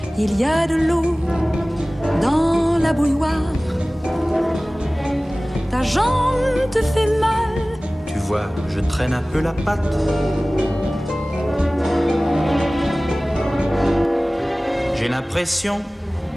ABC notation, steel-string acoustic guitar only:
X:1
M:4/4
L:1/8
Q:1/4=119
K:Dphr
V:1 name="Steel-string acoustic guitar"
[E,G,EF]3 [G,EF] z [A,C^F] [D,A,CF]2 | [D,G,B,DG]3 [G,B,DG] z [A,C^F] [D,A,CF]2 | [E,G,EF]3 [G,EF] z [A,C^F] [D,A,CF]2 | [D,G,B,DG]3 [G,B,DG] z [A,C^F] [D,A,CF]2 |
[E,G,EF]3 [G,EF] z [A,C^F] [D,A,CF]2 | [D,G,B,DG]3 [G,B,DG] z [A,C^F] [D,A,CF]2 | [E,G,EF]3 [G,EF] z [A,C^F] [D,A,CF]2 |]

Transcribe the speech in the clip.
il y a de l'eau dans la bouilloire. Ta jambe te fait mal. Tu vois, je traîne un peu la patte. J'ai l'impression